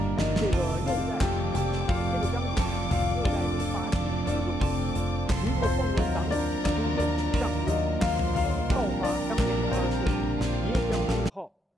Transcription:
Already playing: G1 A#2 D#3 G3 A#3 D4 F4 G4 A#4 D5 D#5 F5 A#5
0.17 G1 D#3 G3 A#3 D4 A#4 D#5, snare
0.36 snare
0.52 F1 C3 F3 A3 C4 F4 A4 D5 D6, kick, hi-hat pedal, open hi-hat
0.86 A3 C4 F4 A4 F5, hi-hat pedal, open hi-hat
1.20 F1 F3 C4 F4 G4 A4 G5, kick, snare, clap, hi-hat pedal, open hi-hat
1.54 F1 C4 F4 G4 A4 G5, hi-hat pedal, open hi-hat
1.72 snare
1.81 G5
1.88 F1 F3 C4 F4 A4 F5, kick, hi-hat pedal, open hi-hat
2.22 F1 C4 F4 A4, hi-hat pedal, open hi-hat
2.56 F1 F3 C4 F4 A4, kick, snare, clap, hi-hat pedal, open hi-hat
2.91 F1 C4 F4 A4 F5, floor tom, hi-hat pedal, open hi-hat
3.25 F1 F3 A3 C4 D4 F4 A4 D5, kick, hi-hat pedal, open hi-hat
3.59 C4 F4 A4, hi-hat pedal, open hi-hat
3.92 F1 F3 C4 F4 A4, kick, snare, clap, hi-hat pedal, open hi-hat
4.26 F1 C4 D4 F4 A4 D5, hi-hat pedal, open hi-hat
4.60 F1 F3 A3 C4 F4 A4, kick, hi-hat pedal, open hi-hat
4.94 F1 C4 F4 A4, hi-hat pedal, open hi-hat
5.28 F1 F3 C4 F4 A4 C5 C6, kick, snare, clap, hi-hat pedal, open hi-hat
5.47 floor tom
5.62 F1 C4 F4 A4 C5, floor tom, hi-hat pedal, open hi-hat
5.97 D#2 D#3 F#3 A#3 D#4 F4 A#4 A#5, kick, hi-hat pedal, open hi-hat
6.30 A#3 D4 F4 A#4 D5, hi-hat pedal, open hi-hat
6.64 D#2 F#3 A#3 D4 F4 A#4 D5, kick, snare, clap, hi-hat pedal, open hi-hat
6.98 D#2 D4 F4 A#4 D5, hi-hat pedal, open hi-hat
7.02 A#3
7.17 snare
7.33 D#2 D#3 F#3 A#3 F4 A#4, kick, hi-hat pedal, open hi-hat
7.67 D#2 F#3 A#3 D#4 F4 A#4 D#5, hi-hat pedal, open hi-hat
8.01 D#2 F#3 A#3 F4 A#4 C5 F5 C6, kick, snare, clap, hi-hat pedal, open hi-hat
8.19 floor tom
8.35 D#2 A#3 F4 A#4 F5, floor tom, hi-hat pedal, open hi-hat
8.69 A#1 A#2 D3 F3 G3 A#3 C4 D4 G4 A#4 A#5, kick, hi-hat pedal, open hi-hat
9.03 F3 A#3 D4 G4 D5, hi-hat pedal, open hi-hat
9.37 A#1 F3 A#3 D4 G4 A#4, kick, snare, clap, hi-hat pedal, open hi-hat
9.64 D5
9.71 A#1 F3 A#3 C4 D4 G4 C5, hi-hat pedal, open hi-hat
9.90 snare
10.05 A#1 A#2 D3 F3 G3 A#3 C4 D4 G4 A#4, kick, snare
10.39 A#1 F3 A#3 D4 F4 G4 F5, snare
10.73 A#1 F3 A#3 D4 G4 A#4, kick, snare
10.92 snare
11.07 A#1 F3 G3 A#3 D4 G4 A4, snare
11.26 snare

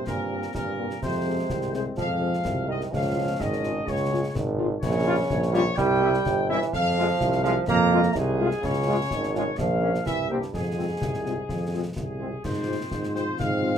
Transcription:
Already playing: A#3 C4
0.07 G2 A#2 A#4, concert bass drum, snare
0.31 A#3 C4 G4
0.43 snare
0.54 G2 A#2 A#4, concert bass drum, snare
0.79 A#3 C4 G4
0.90 snare
1.01 F2 C3 G#3 C4 C5, concert bass drum, snare, crash
1.26 G#3 C4 G#4
1.50 C2, concert bass drum, snare
1.62 snare
1.73 C3 G#3 C4 G#4 C5, snare
1.97 F2 F3 F5, concert bass drum, snare
2.21 G#3 C4 G#4
2.33 snare
2.45 C2, concert bass drum, snare
2.67 D#3 G#3 C4 G#4 D#5
2.81 snare
2.91 C#2 F3 G#3 C#4 F5, concert bass drum, snare
3.16 G#3 C#4 F4
3.40 G#1 D#3 D#5, concert bass drum, snare
3.53 snare
3.63 G#3 C#4 F4, snare
3.86 C#2 C#3 C#5, concert bass drum, snare
4.11 G#3 C#4 F4
4.35 G#1, concert bass drum, snare
4.58 G#3 C#4 F4
4.81 A#1 C#3 C#5, concert bass drum, snare, crash
5.06 G3 C#4 F4
5.30 A#1, concert bass drum, snare
5.42 snare
5.51 C#3 G3 C#4 F4 C#5, snare
5.76 C2 G3 G5, concert bass drum, snare
6.01 G3 C4 E4
6.14 snare
6.25 G1, concert bass drum, snare
6.49 E3 G3 C4 E4 E5
6.62 snare
6.73 F2 F3 F5, concert bass drum, snare
6.97 G#3 C4 F4
7.20 C2, concert bass drum, snare
7.32 snare
7.43 F3 G#3 C4 F4 F5, snare
7.67 F2 A#3 A#5, concert bass drum, snare
7.92 G#3 C4 F4
8.03 snare
8.15 C2 G#2 G#4, concert bass drum, snare
8.39 G#3 C4 F4
8.51 snare
8.61 C#2 C#3 C#5, concert bass drum, snare, crash
8.87 G#3 C#4 F4
9.11 G#1, concert bass drum, snare
9.23 snare
9.34 C#3 G#3 C#4 F4 C#5, snare
9.57 A#1 F3 F5, concert bass drum, snare
9.81 A#3 C#4 A#4
9.95 snare
10.05 C2 E3 E5, concert bass drum, snare
10.29 G2 A#3 C4 G4
10.42 snare
10.53 F2 G#2 G#4, concert bass drum, snare
10.76 G#3 C4 F4
11.01 C2, concert bass drum, snare
11.14 snare
11.25 G#3 C4 F4, snare
11.49 F2, concert bass drum, snare
11.73 G#3 C4 F4
11.96 C2 G#4, concert bass drum, snare
12.20 G#3 C4 F4
12.42 G#2 F3 C4 C5, concert bass drum, snare, crash
12.68 G#3 C4 F4
12.91 G#2 C4, concert bass drum, snare
13.03 snare
13.14 G#3 C4 F4 C5, snare
13.39 G#2 F5, concert bass drum, snare
13.63 G#3 C4 F4

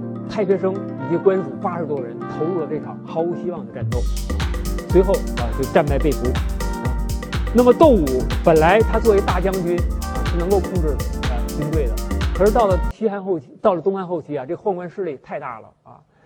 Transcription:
Already playing: A#2 G3
0.02 A#3 C4 E4 G4 C5
0.16 G3
0.27 D3
0.40 A#3 C4 E4 G4 C5
0.51 E4
0.75 G3 A#3 C4 E4 G4 C5
0.88 D4
1.00 A#4
1.13 A#3 C4 E4 G4 C5
1.24 G4
1.37 A#3
1.62 G3 A#3 C4 E4 G4 C5
1.73 D3
1.97 C3 A3 C4 D4 F4 C5
2.21 G3 G4
2.35 A3 C4 D4 F4 C5
2.59 A3
2.71 A3 C4 D4 F4 C5
2.83 A3
3.08 G3 A3 C4 D4 F4 C5
3.19 A3
3.32 A3 C4 D4 F4 C5
3.44 high tom
3.57 high tom
3.81 mid tom
3.92 G1 F3 G3 A#3 D4 F4 G4 A#4 D5 G5, kick, cross-stick, closed hi-hat, crash, shaker
4.06 G3, shaker
4.17 D3, open hi-hat, shaker
4.29 D2 F3 G3 A#3 D4 G4, cross-stick, closed hi-hat, shaker
4.41 F4, kick, clap, closed hi-hat, shaker
4.54 cross-stick, closed hi-hat, shaker
4.65 G1 F3 G3 A#3 D4 G4, open hi-hat, shaker
4.78 D4, cross-stick, closed hi-hat, shaker
4.90 A#4, kick, closed hi-hat, shaker
5.03 G1 F3 G3 A#3 D4 G4, shaker
5.14 cross-stick, open hi-hat, shaker
5.27 A#3, closed hi-hat, shaker
5.38 G2, kick, cross-stick, clap, closed hi-hat, shaker
5.52 F3 G3 A#3 D4 G4 C5, shaker
5.63 D3 C5, open hi-hat, shaker
5.76 cross-stick, shaker
5.87 G1 F3 G3 A#3 D4 F4 G4, kick, closed hi-hat, shaker
6.00 cross-stick, shaker
6.12 G3, open hi-hat, shaker
6.25 D2 F3 G3 A#3 D4 G4, cross-stick, closed hi-hat, shaker
6.36 kick, clap, closed hi-hat, shaker
6.49 A#3, closed hi-hat, shaker
6.60 G1 F3 G3 A#3 D4 G4 A#4, cross-stick, open hi-hat, shaker
6.73 A#3, closed hi-hat, shaker
6.85 kick, cross-stick, closed hi-hat, shaker
6.98 G1 F3 G3 A#3 D4 G4, shaker
7.09 D3, kick, open hi-hat, shaker
7.23 cross-stick, closed hi-hat, shaker
7.34 G2 F4, kick, clap, closed hi-hat, shaker
7.47 F3 G3 A#3 D4 G4, cross-stick, shaker
7.58 G3, open hi-hat, shaker
7.71 D4, cross-stick, shaker
7.83 C2 E3 G3 A#3 C4 E4 G4 C5, kick, closed hi-hat, shaker
7.96 A#3, shaker
8.07 cross-stick, open hi-hat, shaker
8.19 G1 E3 G3 A#3 C4 G4, closed hi-hat, shaker
8.32 kick, cross-stick, clap, closed hi-hat, shaker
8.44 G3, closed hi-hat, shaker
8.56 C2 D3 E3 G3 A#3 C4 G4, open hi-hat, shaker
8.69 cross-stick, closed hi-hat, shaker
8.80 E4 A#4, kick, closed hi-hat, shaker
8.93 C2 E3 G3 A#3 C4 G4, cross-stick, shaker
9.05 G3 G4, open hi-hat, shaker
9.18 D4, cross-stick, closed hi-hat, shaker
9.29 G1, kick, clap, closed hi-hat, shaker
9.42 E3 G3 A#3 C4 G4, shaker
9.53 cross-stick, open hi-hat, shaker
9.67 A#3, shaker
9.78 D2 F3 A3 C4 D4 F4 A4 D5 A5, kick, cross-stick, closed hi-hat, shaker
9.90 G3, shaker
10.02 D3 G4, open hi-hat, shaker
10.15 A1 F3 A3 C4 D4 A4, cross-stick, closed hi-hat, shaker
10.27 F4, kick, clap, closed hi-hat, shaker
10.40 cross-stick, closed hi-hat, shaker
10.51 D2 F3 G3 A3 C4 D4 A4, open hi-hat, shaker
10.64 D4, cross-stick, closed hi-hat, shaker
10.75 kick, closed hi-hat, shaker
10.88 D2 F3 A3 C4 D4 A4, shaker
11.00 kick, cross-stick, open hi-hat, shaker
11.13 F3 A3 C4 D4 A4, closed hi-hat, shaker
11.24 A1, kick, cross-stick, clap, closed hi-hat, shaker
11.38 G3, shaker
11.49 D3, open hi-hat, shaker
11.62 cross-stick, shaker
11.73 G1 F3 G3 A#3 D4 F4 G4 F5 A#5, kick, cross-stick, closed hi-hat, shaker
11.86 shaker
11.97 G3, open hi-hat, shaker
12.10 D2 F3 G3 A#3 D4 G4, cross-stick, closed hi-hat, shaker
12.22 kick, clap, closed hi-hat, shaker
12.35 A#3, cross-stick, closed hi-hat, shaker
12.46 G1 F3 G3 A#3 D4 G4, open hi-hat, shaker
12.59 A#3, cross-stick, closed hi-hat, shaker
12.70 A#4, kick, closed hi-hat, shaker
12.83 G1 F3 G3 A#3 D4 G4, shaker

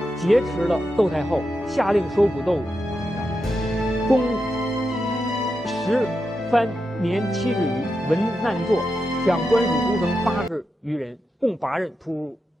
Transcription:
Already playing: D2 A3 D4 F#4 A4 A5 C6
0.00 D4 F#4 A4
0.08 A3
0.27 D2 F#3 D4 F#4 A4 F#5 B5
0.47 A3
0.53 D4 F#4 A4
0.66 D4 A5
0.79 D4 F#4 A4
0.86 A3
1.06 E2 E3 G#3 E4 G#4 E5 G#5
1.16 E2
1.24 E2 G#3
1.32 E2 D4 E4 G#4
1.40 E2
1.47 E2 G#3
1.56 E2
1.61 E2 D4 E4 G#4
1.66 G#3
1.72 E2
1.80 E2
1.86 E2 G#3 D4 E4 G#4
1.96 E2
2.03 E2 G#3
2.11 E2 D4 E4 G#4
2.19 E2
2.26 E2 G#3
2.35 E2 D4 E4
2.40 E2 G#4
2.46 G#3
2.51 E2
2.60 E2
2.64 E2 G#3 D4 E4 G#4 G#5
2.75 E2
2.83 E2 G#3
2.91 E2 D4 E4 G#4
3.00 E2
3.05 E2 G#3
3.15 E2 D4 E4 G#4
3.23 E2 G#3
3.31 E2
3.42 A1 A2 C3 A3 A4 C5 A5, concert bass drum, crash
3.62 E3 E4
3.80 A3 A4 D5
3.99 C4
4.16 A3 C4 E4 E5 C6
4.37 E3 C4
4.54 C3 A4
4.74 E3 C4
4.91 A3 B3 E4 E5 B5
5.09 C4
5.28 A3 B3 D5
5.46 E3 E4
5.64 A2 C3 A3 A5
5.83 E3 C4
6.01 E3 A3 A4 E5
6.19 C4
6.37 A3 E4 C5
6.56 E3 C4
6.75 C3 A4
6.93 E3 C4
7.11 G3 A3 E4 E5 G5
7.30 C4
7.48 A3 B3 D5
7.66 E3 E4
7.83 F1 F2 C3 A3 A4 C5 A5
8.03 F3 F4
8.22 A3 A4
8.40 C4
8.57 A3 C4 F4 A4 C6
8.74 F3 C4
8.93 C3 A4
9.11 F3 C4
9.29 A3 B3 F4 D5 B5
9.48 C4
9.67 A3 B3
9.85 F3 F4
10.02 F2 C3 A3 C5 A5
10.21 F3 C4
10.39 F3 A3 A4 F5

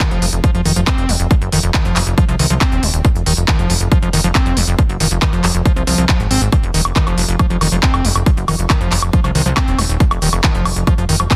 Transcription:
0.00 D#3, kick, clap, closed hi-hat
0.11 F1 F3, closed hi-hat
0.22 F1 F3, open hi-hat
0.33 F1, closed hi-hat
0.44 F3, kick, closed hi-hat
0.55 F1 F3, closed hi-hat
0.65 F1 D#3, open hi-hat
0.76 F1 F3, closed hi-hat
0.87 C4, kick, clap, closed hi-hat
0.98 F1, closed hi-hat
1.09 F1 F3, open hi-hat
1.20 F1, closed hi-hat
1.31 F3, kick, closed hi-hat
1.42 F#1, closed hi-hat
1.52 F1 D#3, open hi-hat
1.63 F1, closed hi-hat
1.74 D#3, kick, clap, closed hi-hat
1.85 F1 F3, closed hi-hat
1.96 F1 F3, clap, open hi-hat
2.07 F1, closed hi-hat
2.18 F3, kick, closed hi-hat
2.29 C2 F3, closed hi-hat
2.39 C2 D#3, open hi-hat
2.50 C2 F3, closed hi-hat
2.61 C4, kick, clap, closed hi-hat
2.72 D#1, closed hi-hat
2.83 D#1 F3, open hi-hat
2.94 D#1, closed hi-hat
3.05 F3, kick, closed hi-hat
3.15 F1, closed hi-hat
3.26 D#1 D#3, open hi-hat
3.37 F1, closed hi-hat
3.48 D#3, kick, clap, closed hi-hat
3.59 F1 F3, closed hi-hat
3.70 F1 F3, open hi-hat
3.81 F1, closed hi-hat
3.92 F3, kick, closed hi-hat
4.02 F1 F3, closed hi-hat
4.13 F1 D#3, open hi-hat
4.24 F1 F3, closed hi-hat
4.35 C4, kick, clap, closed hi-hat
4.46 F1, closed hi-hat
4.57 F1 F3, open hi-hat
4.68 F1, closed hi-hat
4.79 F3, kick, closed hi-hat
4.89 F#1, closed hi-hat
5.00 F1 D#3, open hi-hat
5.11 F1, closed hi-hat
5.22 D#3, kick, clap, closed hi-hat
5.33 F1 F3, closed hi-hat
5.44 F1 F3, clap, open hi-hat
5.55 F1, closed hi-hat
5.65 F3, kick, closed hi-hat
5.76 C2 F3, closed hi-hat
5.87 C2 F3, open hi-hat
5.98 C2 F3, closed hi-hat
6.09 F3, kick, clap, closed hi-hat
6.20 G#1, closed hi-hat
6.31 G#1 C4, open hi-hat
6.42 G#1, closed hi-hat
6.52 F3, kick, closed hi-hat, high woodblock
6.63 F1, closed hi-hat
6.74 D#1 D#3, open hi-hat
6.85 high woodblock
6.96 D#3, kick, clap, closed hi-hat
7.07 F1 F3, closed hi-hat, high woodblock
7.18 F1 F3, open hi-hat
7.29 F1, closed hi-hat
7.39 F3, kick, closed hi-hat, high woodblock
7.50 F1 F3, closed hi-hat
7.61 F1 D#3, open hi-hat, high woodblock
7.72 F1 F3, closed hi-hat
7.83 C4, kick, clap, closed hi-hat
7.94 F1, closed hi-hat, high woodblock
8.05 F1 F3, open hi-hat
8.15 F1, closed hi-hat, high woodblock
8.26 F3, kick, closed hi-hat
8.37 F#1, closed hi-hat
8.48 F1 D#3, open hi-hat, high woodblock
8.59 F1, closed hi-hat
8.70 D#3, kick, clap, closed hi-hat, high woodblock
8.81 F1 F3, closed hi-hat
8.92 F1 F3, clap, open hi-hat
9.02 F1, closed hi-hat, high woodblock
9.13 F3, kick, closed hi-hat
9.24 C2 F3, closed hi-hat, high woodblock
9.35 C2 D#3, open hi-hat
9.46 C2 F3, closed hi-hat
9.57 C4, kick, clap, closed hi-hat, high woodblock
9.68 D#1, closed hi-hat
9.79 D#1 F3, open hi-hat, high woodblock
9.89 D#1, closed hi-hat
10.00 F3, kick, closed hi-hat
10.11 F1, closed hi-hat, high woodblock
10.22 D#1 D#3, open hi-hat
10.33 F1, closed hi-hat, high woodblock
10.44 D#3, kick, clap, closed hi-hat
10.55 F1 F3, closed hi-hat
10.65 F1 F3, open hi-hat, high woodblock
10.76 F1, closed hi-hat
10.87 F3, kick, closed hi-hat, high woodblock
10.98 F1 F3, closed hi-hat
11.09 F1 D#3, open hi-hat
11.20 F1 F3, closed hi-hat, high woodblock
11.31 C4, kick, clap, closed hi-hat

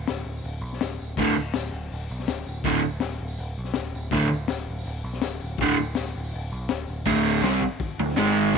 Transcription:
0.07 D1, snare, open hi-hat, tambourine
0.17 tambourine
0.24 D1, tambourine
0.37 tambourine
0.44 D1, open hi-hat, tambourine
0.61 B1
0.66 tambourine
0.73 snare
0.80 D1, snare, open hi-hat, tambourine
1.00 D1, tambourine
1.11 tambourine
1.17 D1 D2 A2 D3, kick, crash
1.36 D1, tambourine
1.48 tambourine
1.53 D1, snare, open hi-hat, tambourine
1.72 D1
1.92 D1, open hi-hat, tambourine
2.01 tambourine
2.10 B1, tambourine
2.19 snare
2.27 D1, snare, open hi-hat, tambourine
2.37 tambourine
2.47 D1, tambourine
2.57 tambourine
2.63 D1 D2 A2, kick, open hi-hat
2.68 D3
2.83 D1, tambourine
2.93 tambourine
3.00 D1, snare, open hi-hat, tambourine
3.21 D1
3.28 tambourine
3.37 D1, open hi-hat, tambourine
3.49 tambourine
3.58 B1
3.64 snare
3.73 D1, snare, open hi-hat, tambourine
3.86 tambourine
3.94 D1, tambourine
4.06 tambourine
4.10 D1 D2 A2 D3, kick, open hi-hat
4.32 D1, tambourine
4.41 tambourine
4.48 D1, snare, open hi-hat, tambourine
4.68 D1
4.79 tambourine
4.85 D1, open hi-hat, tambourine
4.97 tambourine
5.04 B1, tambourine
5.13 snare
5.21 D1, snare, open hi-hat, tambourine
5.31 tambourine
5.41 D1, tambourine
5.49 tambourine
5.57 D1, kick, open hi-hat, tambourine
5.61 D2 A2 D3
5.78 D1, tambourine
5.87 tambourine
5.95 D1, snare, open hi-hat, tambourine
6.14 D1, tambourine
6.23 tambourine
6.31 D1, open hi-hat
6.50 B1, tambourine
6.61 tambourine
6.68 D1, snare, open hi-hat, tambourine
6.87 D1, tambourine
6.96 tambourine
7.05 D1 D2 A2 D3, kick, crash
7.41 C2 C3 G3 C4, snare, open hi-hat, tambourine
7.61 kick
7.80 kick, open hi-hat
7.98 D1 D2 A2
8.09 snare
8.16 G#1 G#2 D#3 G#3, snare, open hi-hat, tambourine
8.54 D1 D2, kick, open hi-hat

